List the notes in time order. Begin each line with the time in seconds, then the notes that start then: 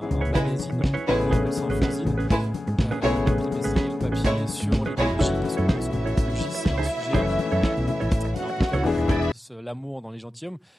Already playing: E3 B3 C#4 G#4
0.00 closed hi-hat
0.08 C#2, muted clean electric guitar stroke, closed hi-hat, low conga
0.21 E4 B4 C#5
0.25 closed hi-hat
0.33 C#3 G#3 E4 B4, muted clean electric guitar stroke, kick, closed hi-hat, muted conga
0.45 muted clean electric guitar stroke, closed hi-hat
0.59 closed hi-hat, muted conga, high conga
0.70 B2, muted clean electric guitar stroke, closed hi-hat
0.81 C#3, muted clean electric guitar stroke, kick, snare
0.94 E4 B4 C#5, closed hi-hat, high conga
1.07 A1 C#3 G#3 A3 B3 E4 B4, muted clean electric guitar stroke, open hi-hat, muted conga
1.11 G#4
1.20 G#1, muted clean electric guitar stroke, closed hi-hat
1.31 A1 C#4 G#4 B4, kick, closed hi-hat, low conga
1.45 muted clean electric guitar stroke, closed hi-hat
1.57 muted clean electric guitar stroke, closed hi-hat, muted conga, high conga
1.69 G#1 C#4 G#4 B4, closed hi-hat
1.82 C#4 G#4 B4, kick, snare, high conga
1.95 muted clean electric guitar stroke, closed hi-hat
2.05 A1, muted clean electric guitar stroke, closed hi-hat, muted conga, low conga
2.18 C#4 G#4 B4, closed hi-hat
2.29 A2 G#3 E4 B4, muted clean electric guitar stroke, kick, closed hi-hat
2.42 muted clean electric guitar stroke, closed hi-hat
2.54 closed hi-hat, muted conga, high conga
2.67 G#2, muted clean electric guitar stroke, closed hi-hat
2.79 A2, muted clean electric guitar stroke, kick, snare
2.91 C#4 G#4 B4, closed hi-hat, high conga
3.01 B1 C#3 G#3 A3 B3 E4 G#4 C#5, muted clean electric guitar stroke, open hi-hat
3.15 G#1, muted clean electric guitar stroke, closed hi-hat
3.26 A1 C#4 G#4 B4, kick, closed hi-hat, muted conga, low conga
3.40 muted clean electric guitar stroke, closed hi-hat
3.51 muted clean electric guitar stroke, closed hi-hat, muted conga, high conga
3.64 G#1 C#4 G#4 B4, closed hi-hat
3.76 C#4 G#4 B4, kick, snare, muted conga, high conga
3.89 muted clean electric guitar stroke, closed hi-hat
4.00 A1, muted clean electric guitar stroke, closed hi-hat, muted conga, low conga
4.12 C#4 G#4 B4, closed hi-hat
4.24 A2 G#3 E4 C#5, muted clean electric guitar stroke, kick, closed hi-hat, muted conga, high conga
4.37 muted clean electric guitar stroke, closed hi-hat
4.49 closed hi-hat, muted conga, high conga
4.60 G#2, muted clean electric guitar stroke, closed hi-hat
4.71 A2, muted clean electric guitar stroke, kick, snare, muted conga
4.85 C#4 G#4 B4, closed hi-hat, high conga
4.97 B1 G#3 E4 C#5, open hi-hat
5.09 F1, muted clean electric guitar stroke, closed hi-hat
5.19 F#1 E3 A3 C#4 E4 F#4 A4 C#5 E5, kick, crash, muted conga, low conga
5.33 muted clean electric guitar stroke, closed hi-hat
5.44 muted clean electric guitar stroke, closed hi-hat, high conga
5.57 F#2 E4 A4 C#5, closed hi-hat
5.68 B1 E4 A4 C#5, kick, snare, muted conga, high conga
5.81 muted clean electric guitar stroke, closed hi-hat
5.93 A1, muted clean electric guitar stroke, closed hi-hat, muted conga, low conga
6.06 E4 A4 C#5, closed hi-hat
6.16 A1, muted clean electric guitar stroke, kick, closed hi-hat, muted conga
6.28 muted clean electric guitar stroke, snare, closed hi-hat
6.41 closed hi-hat, muted conga, high conga
6.54 muted clean electric guitar stroke, closed hi-hat
6.65 C#2, muted clean electric guitar stroke, kick, snare, muted conga
6.78 E4 A4 C#5, closed hi-hat, high conga
6.90 open hi-hat
7.02 muted clean electric guitar stroke, closed hi-hat
7.13 F#1 E3 A3 C#4 E4 A4 C#5, kick, closed hi-hat, low conga
7.27 muted clean electric guitar stroke, closed hi-hat
7.39 muted clean electric guitar stroke, closed hi-hat, high conga
7.52 F#2 E4 A4 C#5, closed hi-hat
7.63 E4 A4 C#5, kick, snare, high conga
7.76 B1, muted clean electric guitar stroke, closed hi-hat
7.87 muted clean electric guitar stroke, closed hi-hat, low conga
8.00 A1 E4 A4 C#5, closed hi-hat
8.11 A1, kick, closed hi-hat, muted conga
8.24 muted clean electric guitar stroke, closed hi-hat
8.36 F#4 F#5, closed hi-hat, high conga
8.48 muted clean electric guitar stroke, closed hi-hat
8.61 muted clean electric guitar stroke, kick, snare
8.73 C#2 E4 A4 C#5, closed hi-hat, high conga
8.83 E1 E3 B3 D4 E4 G#4 E5, muted clean electric guitar stroke, open hi-hat, muted conga
8.97 D#1, muted clean electric guitar stroke, closed hi-hat
9.08 E1 E4 G#4 D5 E5 B5, kick, closed hi-hat, low conga
9.22 muted clean electric guitar stroke, closed hi-hat